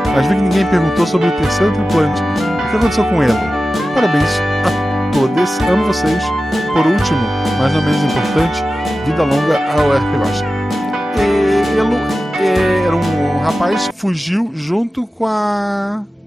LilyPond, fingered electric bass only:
\new Staff \with { instrumentName = "Fingered electric bass" } { \clef bass \time 3/4 \key d \major \tempo 4 = 129 d,2 r4 | g,,4. fis,8 e,8 d,8 | d,2 r4 | g,,2 r4 |
d,2 r4 | g,,2 r4 | d,2 r4 | g,,2 r4 |
d,2 r4 | g,,2 r4 | }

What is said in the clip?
Mas vi que ninguém perguntou sobre o terceiro tripulante. O que aconteceu com ele? Parabéns a todos, amo vocês. Por último, mas não menos importante, vida longa ao RP Guaxa. E Elo é, era um, um rapaz, fugiu junto com a